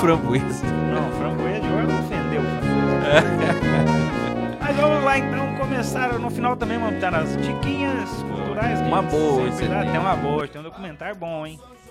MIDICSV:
0, 0, Header, 1, 9, 480
1, 0, Start_track
1, 0, Key_signature, 6, "major"
1, 0, Tempo, 500000
1, 597, Time_signature, 2, 2, 24, 8
1, 9992, End_track
2, 0, Start_track
2, 0, Title_t, "Piccolo"
2, 0, Program_c, 0, 72
2, 0, Note_on_c, 0, 82, 80
2, 366, Note_on_c, 0, 80, 81
2, 381, Note_off_c, 0, 82, 0
2, 605, Note_on_c, 0, 78, 84
2, 619, Note_off_c, 0, 80, 0
2, 1315, Note_off_c, 0, 78, 0
2, 1321, Note_on_c, 0, 80, 96
2, 1378, Note_off_c, 0, 80, 0
2, 1559, Note_on_c, 0, 78, 85
2, 1781, Note_off_c, 0, 78, 0
2, 1808, Note_on_c, 0, 82, 94
2, 1866, Note_off_c, 0, 82, 0
2, 2047, Note_on_c, 0, 80, 84
2, 2105, Note_off_c, 0, 80, 0
2, 2283, Note_on_c, 0, 78, 95
2, 2341, Note_off_c, 0, 78, 0
2, 2525, Note_on_c, 0, 80, 108
2, 3203, Note_off_c, 0, 80, 0
2, 3241, Note_on_c, 0, 85, 110
2, 3299, Note_off_c, 0, 85, 0
2, 3485, Note_on_c, 0, 83, 112
2, 3705, Note_off_c, 0, 83, 0
2, 3721, Note_on_c, 0, 82, 104
2, 3942, Note_off_c, 0, 82, 0
2, 3960, Note_on_c, 0, 80, 94
2, 4017, Note_off_c, 0, 80, 0
2, 4191, Note_on_c, 0, 78, 88
2, 4249, Note_off_c, 0, 78, 0
2, 4438, Note_on_c, 0, 80, 87
2, 6079, Note_off_c, 0, 80, 0
2, 6363, Note_on_c, 0, 78, 82
2, 7062, Note_on_c, 0, 83, 83
2, 7076, Note_off_c, 0, 78, 0
2, 7320, Note_on_c, 0, 82, 80
2, 7335, Note_off_c, 0, 83, 0
2, 8031, Note_off_c, 0, 82, 0
2, 8037, Note_on_c, 0, 80, 88
2, 8094, Note_off_c, 0, 80, 0
2, 8268, Note_on_c, 0, 78, 79
2, 8954, Note_off_c, 0, 78, 0
2, 8998, Note_on_c, 0, 80, 85
2, 9056, Note_off_c, 0, 80, 0
2, 9246, Note_on_c, 0, 78, 86
2, 9484, Note_on_c, 0, 82, 94
2, 9498, Note_off_c, 0, 78, 0
2, 9709, Note_off_c, 0, 82, 0
2, 9715, Note_on_c, 0, 80, 72
2, 9773, Note_off_c, 0, 80, 0
2, 9953, Note_on_c, 0, 78, 79
2, 9992, Note_off_c, 0, 78, 0
2, 9992, End_track
3, 0, Start_track
3, 0, Title_t, "Cornet"
3, 0, Program_c, 1, 56
3, 0, Note_on_c, 1, 70, 94
3, 355, Note_off_c, 1, 70, 0
3, 363, Note_on_c, 1, 68, 102
3, 470, Note_off_c, 1, 68, 0
3, 599, Note_on_c, 1, 66, 95
3, 1279, Note_off_c, 1, 66, 0
3, 1332, Note_on_c, 1, 68, 94
3, 1436, Note_off_c, 1, 68, 0
3, 1554, Note_on_c, 1, 66, 90
3, 1779, Note_off_c, 1, 66, 0
3, 1806, Note_on_c, 1, 70, 118
3, 1912, Note_off_c, 1, 70, 0
3, 2039, Note_on_c, 1, 68, 106
3, 2260, Note_on_c, 1, 66, 123
3, 2274, Note_off_c, 1, 68, 0
3, 2500, Note_off_c, 1, 66, 0
3, 2506, Note_on_c, 1, 68, 105
3, 3228, Note_on_c, 1, 73, 119
3, 3242, Note_off_c, 1, 68, 0
3, 3460, Note_off_c, 1, 73, 0
3, 3466, Note_on_c, 1, 71, 111
3, 3694, Note_off_c, 1, 71, 0
3, 3706, Note_on_c, 1, 70, 127
3, 3938, Note_on_c, 1, 68, 122
3, 3952, Note_off_c, 1, 70, 0
3, 4172, Note_off_c, 1, 68, 0
3, 4178, Note_on_c, 1, 66, 94
3, 4290, Note_off_c, 1, 66, 0
3, 4422, Note_on_c, 1, 68, 98
3, 6072, Note_off_c, 1, 68, 0
3, 6343, Note_on_c, 1, 66, 85
3, 7072, Note_on_c, 1, 71, 101
3, 7086, Note_off_c, 1, 66, 0
3, 7311, Note_on_c, 1, 70, 85
3, 7325, Note_off_c, 1, 71, 0
3, 8034, Note_off_c, 1, 70, 0
3, 8039, Note_on_c, 1, 68, 93
3, 8146, Note_off_c, 1, 68, 0
3, 8267, Note_on_c, 1, 66, 98
3, 8995, Note_on_c, 1, 68, 100
3, 9010, Note_off_c, 1, 66, 0
3, 9217, Note_off_c, 1, 68, 0
3, 9223, Note_on_c, 1, 66, 92
3, 9334, Note_off_c, 1, 66, 0
3, 9467, Note_on_c, 1, 70, 101
3, 9715, Note_on_c, 1, 68, 98
3, 9729, Note_off_c, 1, 70, 0
3, 9953, Note_off_c, 1, 68, 0
3, 9958, Note_on_c, 1, 66, 96
3, 9992, Note_off_c, 1, 66, 0
3, 9992, End_track
4, 0, Start_track
4, 0, Title_t, "Woodwind section"
4, 0, Program_c, 2, 71
4, 0, Note_on_c, 2, 66, 84
4, 316, Note_off_c, 2, 66, 0
4, 361, Note_on_c, 2, 65, 88
4, 599, Note_off_c, 2, 65, 0
4, 601, Note_on_c, 2, 63, 97
4, 1280, Note_off_c, 2, 63, 0
4, 1313, Note_on_c, 2, 65, 88
4, 1422, Note_off_c, 2, 65, 0
4, 1555, Note_on_c, 2, 63, 100
4, 1779, Note_off_c, 2, 63, 0
4, 1790, Note_on_c, 2, 66, 93
4, 1900, Note_off_c, 2, 66, 0
4, 2029, Note_on_c, 2, 65, 85
4, 2256, Note_off_c, 2, 65, 0
4, 2273, Note_on_c, 2, 63, 99
4, 2509, Note_on_c, 2, 65, 105
4, 2515, Note_off_c, 2, 63, 0
4, 3194, Note_off_c, 2, 65, 0
4, 3236, Note_on_c, 2, 70, 102
4, 3477, Note_off_c, 2, 70, 0
4, 3479, Note_on_c, 2, 68, 122
4, 3587, Note_off_c, 2, 68, 0
4, 3723, Note_on_c, 2, 66, 103
4, 3943, Note_off_c, 2, 66, 0
4, 3955, Note_on_c, 2, 65, 95
4, 4064, Note_off_c, 2, 65, 0
4, 4199, Note_on_c, 2, 63, 83
4, 4421, Note_off_c, 2, 63, 0
4, 4441, Note_on_c, 2, 61, 108
4, 6081, Note_off_c, 2, 61, 0
4, 6346, Note_on_c, 2, 61, 99
4, 7033, Note_off_c, 2, 61, 0
4, 7075, Note_on_c, 2, 68, 81
4, 7184, Note_off_c, 2, 68, 0
4, 7315, Note_on_c, 2, 66, 88
4, 7998, Note_off_c, 2, 66, 0
4, 8040, Note_on_c, 2, 65, 75
4, 8270, Note_on_c, 2, 63, 89
4, 8279, Note_off_c, 2, 65, 0
4, 8955, Note_off_c, 2, 63, 0
4, 8990, Note_on_c, 2, 65, 89
4, 9100, Note_off_c, 2, 65, 0
4, 9226, Note_on_c, 2, 63, 96
4, 9337, Note_off_c, 2, 63, 0
4, 9463, Note_on_c, 2, 66, 102
4, 9574, Note_off_c, 2, 66, 0
4, 9709, Note_on_c, 2, 65, 68
4, 9819, Note_off_c, 2, 65, 0
4, 9954, Note_on_c, 2, 63, 82
4, 9992, Note_off_c, 2, 63, 0
4, 9992, End_track
5, 0, Start_track
5, 0, Title_t, "Euphonium"
5, 0, Program_c, 3, 58
5, 0, Note_on_c, 3, 63, 85
5, 123, Note_on_c, 3, 61, 90
5, 137, Note_off_c, 3, 63, 0
5, 617, Note_on_c, 3, 59, 86
5, 631, Note_off_c, 3, 61, 0
5, 1094, Note_on_c, 3, 63, 111
5, 1108, Note_off_c, 3, 59, 0
5, 2045, Note_off_c, 3, 63, 0
5, 2061, Note_on_c, 3, 59, 96
5, 2496, Note_off_c, 3, 59, 0
5, 2522, Note_on_c, 3, 61, 111
5, 3005, Note_on_c, 3, 65, 114
5, 3019, Note_off_c, 3, 61, 0
5, 3462, Note_off_c, 3, 65, 0
5, 3468, Note_on_c, 3, 63, 113
5, 3950, Note_on_c, 3, 58, 100
5, 3964, Note_off_c, 3, 63, 0
5, 4435, Note_on_c, 3, 61, 81
5, 4449, Note_off_c, 3, 58, 0
5, 4868, Note_off_c, 3, 61, 0
5, 4916, Note_on_c, 3, 61, 93
5, 5641, Note_on_c, 3, 66, 85
5, 5656, Note_off_c, 3, 61, 0
5, 5881, Note_on_c, 3, 65, 75
5, 5895, Note_off_c, 3, 66, 0
5, 6217, Note_off_c, 3, 65, 0
5, 6358, Note_on_c, 3, 63, 98
5, 6844, Note_on_c, 3, 61, 81
5, 6858, Note_off_c, 3, 63, 0
5, 7786, Note_off_c, 3, 61, 0
5, 7792, Note_on_c, 3, 58, 86
5, 8241, Note_off_c, 3, 58, 0
5, 8278, Note_on_c, 3, 59, 85
5, 8759, Note_on_c, 3, 63, 96
5, 8773, Note_off_c, 3, 59, 0
5, 9234, Note_on_c, 3, 59, 90
5, 9249, Note_off_c, 3, 63, 0
5, 9992, Note_off_c, 3, 59, 0
5, 9992, End_track
6, 0, Start_track
6, 0, Title_t, "French horn section"
6, 0, Program_c, 4, 60
6, 361, Note_on_c, 4, 61, 70
6, 362, Note_on_c, 4, 58, 71
6, 365, Note_on_c, 4, 66, 69
6, 447, Note_off_c, 4, 58, 0
6, 447, Note_off_c, 4, 61, 0
6, 450, Note_off_c, 4, 66, 0
6, 840, Note_on_c, 4, 54, 75
6, 841, Note_on_c, 4, 66, 79
6, 842, Note_on_c, 4, 59, 74
6, 926, Note_off_c, 4, 54, 0
6, 927, Note_off_c, 4, 59, 0
6, 927, Note_off_c, 4, 66, 0
6, 1324, Note_on_c, 4, 66, 73
6, 1326, Note_on_c, 4, 54, 73
6, 1326, Note_on_c, 4, 59, 75
6, 1409, Note_off_c, 4, 66, 0
6, 1410, Note_off_c, 4, 54, 0
6, 1411, Note_off_c, 4, 59, 0
6, 1804, Note_on_c, 4, 59, 81
6, 1804, Note_on_c, 4, 66, 76
6, 1808, Note_on_c, 4, 54, 80
6, 1889, Note_off_c, 4, 59, 0
6, 1889, Note_off_c, 4, 66, 0
6, 1892, Note_off_c, 4, 54, 0
6, 2277, Note_on_c, 4, 54, 82
6, 2282, Note_on_c, 4, 66, 85
6, 2284, Note_on_c, 4, 59, 79
6, 2364, Note_off_c, 4, 54, 0
6, 2368, Note_off_c, 4, 66, 0
6, 2369, Note_off_c, 4, 59, 0
6, 2757, Note_on_c, 4, 56, 93
6, 2758, Note_on_c, 4, 61, 88
6, 2759, Note_on_c, 4, 53, 87
6, 2844, Note_off_c, 4, 56, 0
6, 2844, Note_off_c, 4, 61, 0
6, 2845, Note_off_c, 4, 53, 0
6, 3238, Note_on_c, 4, 53, 90
6, 3242, Note_on_c, 4, 56, 83
6, 3242, Note_on_c, 4, 61, 83
6, 3324, Note_off_c, 4, 53, 0
6, 3327, Note_off_c, 4, 56, 0
6, 3327, Note_off_c, 4, 61, 0
6, 3712, Note_on_c, 4, 54, 80
6, 3714, Note_on_c, 4, 58, 89
6, 3715, Note_off_c, 4, 54, 0
6, 3715, Note_on_c, 4, 54, 75
6, 3801, Note_off_c, 4, 58, 0
6, 3802, Note_off_c, 4, 54, 0
6, 4191, Note_on_c, 4, 58, 80
6, 4192, Note_on_c, 4, 54, 83
6, 4199, Note_off_c, 4, 54, 0
6, 4199, Note_on_c, 4, 54, 73
6, 4279, Note_off_c, 4, 58, 0
6, 4285, Note_off_c, 4, 54, 0
6, 4669, Note_on_c, 4, 61, 72
6, 4673, Note_on_c, 4, 54, 77
6, 4676, Note_on_c, 4, 56, 71
6, 4758, Note_off_c, 4, 61, 0
6, 4760, Note_off_c, 4, 54, 0
6, 4763, Note_off_c, 4, 56, 0
6, 5150, Note_on_c, 4, 56, 62
6, 5156, Note_on_c, 4, 54, 67
6, 5156, Note_on_c, 4, 61, 66
6, 5238, Note_off_c, 4, 56, 0
6, 5243, Note_off_c, 4, 54, 0
6, 5243, Note_off_c, 4, 61, 0
6, 5630, Note_on_c, 4, 53, 68
6, 5633, Note_on_c, 4, 61, 65
6, 5634, Note_on_c, 4, 56, 71
6, 5718, Note_off_c, 4, 53, 0
6, 5720, Note_off_c, 4, 61, 0
6, 5721, Note_off_c, 4, 56, 0
6, 6108, Note_on_c, 4, 53, 62
6, 6108, Note_on_c, 4, 56, 66
6, 6109, Note_on_c, 4, 61, 61
6, 6197, Note_off_c, 4, 53, 0
6, 6197, Note_off_c, 4, 56, 0
6, 6197, Note_off_c, 4, 61, 0
6, 6585, Note_on_c, 4, 58, 72
6, 6586, Note_on_c, 4, 54, 72
6, 6586, Note_on_c, 4, 61, 73
6, 6674, Note_off_c, 4, 58, 0
6, 6675, Note_off_c, 4, 54, 0
6, 6675, Note_off_c, 4, 61, 0
6, 7070, Note_on_c, 4, 61, 63
6, 7075, Note_on_c, 4, 58, 67
6, 7076, Note_on_c, 4, 54, 60
6, 7158, Note_off_c, 4, 61, 0
6, 7162, Note_off_c, 4, 58, 0
6, 7163, Note_off_c, 4, 54, 0
6, 7554, Note_on_c, 4, 54, 62
6, 7554, Note_on_c, 4, 58, 68
6, 7555, Note_on_c, 4, 61, 64
6, 7641, Note_off_c, 4, 54, 0
6, 7641, Note_off_c, 4, 58, 0
6, 7642, Note_off_c, 4, 61, 0
6, 8030, Note_on_c, 4, 58, 64
6, 8032, Note_on_c, 4, 54, 70
6, 8033, Note_on_c, 4, 61, 67
6, 8118, Note_off_c, 4, 58, 0
6, 8119, Note_off_c, 4, 54, 0
6, 8121, Note_off_c, 4, 61, 0
6, 8510, Note_on_c, 4, 59, 70
6, 8511, Note_off_c, 4, 59, 0
6, 8511, Note_on_c, 4, 59, 75
6, 8514, Note_on_c, 4, 54, 67
6, 8599, Note_off_c, 4, 59, 0
6, 8601, Note_off_c, 4, 54, 0
6, 8983, Note_on_c, 4, 54, 68
6, 8984, Note_on_c, 4, 59, 71
6, 8990, Note_off_c, 4, 59, 0
6, 8990, Note_on_c, 4, 59, 65
6, 9073, Note_off_c, 4, 54, 0
6, 9078, Note_off_c, 4, 59, 0
6, 9472, Note_on_c, 4, 59, 79
6, 9474, Note_off_c, 4, 59, 0
6, 9474, Note_on_c, 4, 59, 80
6, 9477, Note_on_c, 4, 54, 77
6, 9561, Note_off_c, 4, 59, 0
6, 9563, Note_off_c, 4, 54, 0
6, 9956, Note_on_c, 4, 59, 73
6, 9958, Note_on_c, 4, 54, 76
6, 9959, Note_off_c, 4, 59, 0
6, 9959, Note_on_c, 4, 59, 65
6, 9992, Note_off_c, 4, 54, 0
6, 9992, Note_off_c, 4, 59, 0
6, 9992, End_track
7, 0, Start_track
7, 0, Title_t, "Trombone section"
7, 0, Program_c, 5, 61
7, 0, Note_on_c, 5, 54, 81
7, 0, Note_on_c, 5, 58, 85
7, 565, Note_off_c, 5, 54, 0
7, 565, Note_off_c, 5, 58, 0
7, 592, Note_on_c, 5, 54, 96
7, 593, Note_on_c, 5, 59, 94
7, 2476, Note_off_c, 5, 54, 0
7, 2476, Note_off_c, 5, 59, 0
7, 2527, Note_on_c, 5, 53, 98
7, 2535, Note_on_c, 5, 56, 94
7, 3444, Note_off_c, 5, 53, 0
7, 3448, Note_off_c, 5, 56, 0
7, 3472, Note_on_c, 5, 54, 99
7, 3474, Note_on_c, 5, 51, 101
7, 4269, Note_off_c, 5, 51, 0
7, 4269, Note_off_c, 5, 54, 0
7, 4432, Note_on_c, 5, 56, 99
7, 4438, Note_on_c, 5, 54, 85
7, 5360, Note_off_c, 5, 54, 0
7, 5394, Note_on_c, 5, 53, 79
7, 6077, Note_off_c, 5, 56, 0
7, 6116, Note_off_c, 5, 53, 0
7, 6350, Note_on_c, 5, 58, 83
7, 6356, Note_on_c, 5, 54, 83
7, 8235, Note_off_c, 5, 58, 0
7, 8238, Note_off_c, 5, 54, 0
7, 8252, Note_on_c, 5, 54, 80
7, 8254, Note_on_c, 5, 59, 85
7, 9992, Note_off_c, 5, 54, 0
7, 9992, Note_off_c, 5, 59, 0
7, 9992, End_track
8, 0, Start_track
8, 0, Title_t, "Tuba"
8, 0, Program_c, 6, 58
8, 123, Note_on_c, 6, 37, 91
8, 520, Note_off_c, 6, 37, 0
8, 605, Note_on_c, 6, 39, 98
8, 1001, Note_off_c, 6, 39, 0
8, 1086, Note_on_c, 6, 39, 91
8, 1481, Note_off_c, 6, 39, 0
8, 1564, Note_on_c, 6, 39, 101
8, 1960, Note_off_c, 6, 39, 0
8, 2042, Note_on_c, 6, 39, 94
8, 2439, Note_off_c, 6, 39, 0
8, 2514, Note_on_c, 6, 37, 119
8, 2915, Note_off_c, 6, 37, 0
8, 2997, Note_on_c, 6, 32, 107
8, 3397, Note_off_c, 6, 32, 0
8, 3471, Note_on_c, 6, 39, 119
8, 3874, Note_off_c, 6, 39, 0
8, 3947, Note_on_c, 6, 34, 102
8, 4352, Note_off_c, 6, 34, 0
8, 4435, Note_on_c, 6, 37, 94
8, 4836, Note_off_c, 6, 37, 0
8, 4914, Note_on_c, 6, 32, 94
8, 5316, Note_off_c, 6, 32, 0
8, 5392, Note_on_c, 6, 37, 94
8, 5756, Note_off_c, 6, 37, 0
8, 5876, Note_on_c, 6, 32, 86
8, 6277, Note_off_c, 6, 32, 0
8, 6358, Note_on_c, 6, 42, 92
8, 6757, Note_off_c, 6, 42, 0
8, 6834, Note_on_c, 6, 37, 93
8, 7235, Note_off_c, 6, 37, 0
8, 7310, Note_on_c, 6, 42, 96
8, 7713, Note_off_c, 6, 42, 0
8, 7791, Note_on_c, 6, 37, 85
8, 8194, Note_off_c, 6, 37, 0
8, 8270, Note_on_c, 6, 39, 97
8, 8673, Note_off_c, 6, 39, 0
8, 8756, Note_on_c, 6, 39, 87
8, 9156, Note_off_c, 6, 39, 0
8, 9235, Note_on_c, 6, 39, 102
8, 9635, Note_off_c, 6, 39, 0
8, 9717, Note_on_c, 6, 39, 87
8, 9992, Note_off_c, 6, 39, 0
8, 9992, End_track
9, 0, Start_track
9, 0, Title_t, "Drums"
9, 2, Note_on_c, 9, 38, 52
9, 98, Note_off_c, 9, 38, 0
9, 125, Note_on_c, 9, 35, 85
9, 125, Note_on_c, 9, 38, 82
9, 221, Note_off_c, 9, 35, 0
9, 221, Note_off_c, 9, 38, 0
9, 606, Note_on_c, 9, 35, 91
9, 606, Note_on_c, 9, 38, 81
9, 606, Note_on_c, 9, 49, 32
9, 702, Note_off_c, 9, 35, 0
9, 702, Note_off_c, 9, 38, 0
9, 702, Note_off_c, 9, 49, 0
9, 964, Note_on_c, 9, 38, 53
9, 1060, Note_off_c, 9, 38, 0
9, 1084, Note_on_c, 9, 35, 80
9, 1084, Note_on_c, 9, 38, 79
9, 1180, Note_off_c, 9, 35, 0
9, 1180, Note_off_c, 9, 38, 0
9, 1324, Note_on_c, 9, 38, 58
9, 1420, Note_off_c, 9, 38, 0
9, 1561, Note_on_c, 9, 35, 89
9, 1561, Note_on_c, 9, 38, 78
9, 1657, Note_off_c, 9, 35, 0
9, 1657, Note_off_c, 9, 38, 0
9, 1802, Note_on_c, 9, 38, 61
9, 1898, Note_off_c, 9, 38, 0
9, 1916, Note_on_c, 9, 38, 55
9, 2012, Note_off_c, 9, 38, 0
9, 2036, Note_on_c, 9, 35, 81
9, 2036, Note_on_c, 9, 38, 82
9, 2132, Note_off_c, 9, 35, 0
9, 2132, Note_off_c, 9, 38, 0
9, 2516, Note_on_c, 9, 35, 95
9, 2516, Note_on_c, 9, 38, 88
9, 2516, Note_on_c, 9, 49, 36
9, 2612, Note_off_c, 9, 35, 0
9, 2612, Note_off_c, 9, 38, 0
9, 2612, Note_off_c, 9, 49, 0
9, 2874, Note_on_c, 9, 38, 58
9, 2970, Note_off_c, 9, 38, 0
9, 2991, Note_on_c, 9, 35, 83
9, 2991, Note_on_c, 9, 38, 87
9, 3087, Note_off_c, 9, 35, 0
9, 3087, Note_off_c, 9, 38, 0
9, 3237, Note_on_c, 9, 38, 48
9, 3333, Note_off_c, 9, 38, 0
9, 3473, Note_on_c, 9, 35, 98
9, 3473, Note_on_c, 9, 38, 91
9, 3569, Note_off_c, 9, 35, 0
9, 3569, Note_off_c, 9, 38, 0
9, 3715, Note_on_c, 9, 38, 62
9, 3811, Note_off_c, 9, 38, 0
9, 3833, Note_on_c, 9, 38, 60
9, 3929, Note_off_c, 9, 38, 0
9, 3954, Note_on_c, 9, 35, 86
9, 3954, Note_on_c, 9, 38, 84
9, 4050, Note_off_c, 9, 35, 0
9, 4050, Note_off_c, 9, 38, 0
9, 4430, Note_on_c, 9, 35, 87
9, 4430, Note_on_c, 9, 38, 83
9, 4430, Note_on_c, 9, 49, 37
9, 4526, Note_off_c, 9, 35, 0
9, 4526, Note_off_c, 9, 38, 0
9, 4526, Note_off_c, 9, 49, 0
9, 4797, Note_on_c, 9, 38, 57
9, 4893, Note_off_c, 9, 38, 0
9, 4914, Note_on_c, 9, 35, 78
9, 4914, Note_on_c, 9, 38, 73
9, 5010, Note_off_c, 9, 35, 0
9, 5010, Note_off_c, 9, 38, 0
9, 5151, Note_on_c, 9, 38, 52
9, 5247, Note_off_c, 9, 38, 0
9, 5393, Note_on_c, 9, 35, 79
9, 5393, Note_on_c, 9, 38, 68
9, 5489, Note_off_c, 9, 35, 0
9, 5489, Note_off_c, 9, 38, 0
9, 5871, Note_on_c, 9, 35, 84
9, 5871, Note_on_c, 9, 38, 83
9, 5967, Note_off_c, 9, 35, 0
9, 5967, Note_off_c, 9, 38, 0
9, 6353, Note_on_c, 9, 35, 88
9, 6353, Note_on_c, 9, 38, 80
9, 6353, Note_on_c, 9, 49, 57
9, 6449, Note_off_c, 9, 35, 0
9, 6449, Note_off_c, 9, 38, 0
9, 6449, Note_off_c, 9, 49, 0
9, 6713, Note_on_c, 9, 38, 55
9, 6809, Note_off_c, 9, 38, 0
9, 6833, Note_on_c, 9, 35, 80
9, 6833, Note_on_c, 9, 38, 77
9, 6929, Note_off_c, 9, 35, 0
9, 6929, Note_off_c, 9, 38, 0
9, 7074, Note_on_c, 9, 38, 50
9, 7170, Note_off_c, 9, 38, 0
9, 7319, Note_on_c, 9, 35, 92
9, 7319, Note_on_c, 9, 38, 82
9, 7415, Note_off_c, 9, 35, 0
9, 7415, Note_off_c, 9, 38, 0
9, 7553, Note_on_c, 9, 38, 60
9, 7649, Note_off_c, 9, 38, 0
9, 7675, Note_on_c, 9, 38, 51
9, 7771, Note_off_c, 9, 38, 0
9, 7797, Note_on_c, 9, 35, 79
9, 7797, Note_on_c, 9, 38, 84
9, 7893, Note_off_c, 9, 35, 0
9, 7893, Note_off_c, 9, 38, 0
9, 8272, Note_on_c, 9, 35, 93
9, 8272, Note_on_c, 9, 38, 78
9, 8272, Note_on_c, 9, 49, 31
9, 8368, Note_off_c, 9, 35, 0
9, 8368, Note_off_c, 9, 38, 0
9, 8368, Note_off_c, 9, 49, 0
9, 8635, Note_on_c, 9, 38, 53
9, 8731, Note_off_c, 9, 38, 0
9, 8749, Note_on_c, 9, 35, 79
9, 8749, Note_on_c, 9, 38, 82
9, 8845, Note_off_c, 9, 35, 0
9, 8845, Note_off_c, 9, 38, 0
9, 8992, Note_on_c, 9, 38, 57
9, 9088, Note_off_c, 9, 38, 0
9, 9232, Note_on_c, 9, 35, 98
9, 9232, Note_on_c, 9, 38, 84
9, 9328, Note_off_c, 9, 35, 0
9, 9328, Note_off_c, 9, 38, 0
9, 9474, Note_on_c, 9, 38, 57
9, 9570, Note_off_c, 9, 38, 0
9, 9595, Note_on_c, 9, 38, 51
9, 9691, Note_off_c, 9, 38, 0
9, 9712, Note_on_c, 9, 35, 82
9, 9712, Note_on_c, 9, 38, 89
9, 9808, Note_off_c, 9, 35, 0
9, 9808, Note_off_c, 9, 38, 0
9, 9992, End_track
0, 0, End_of_file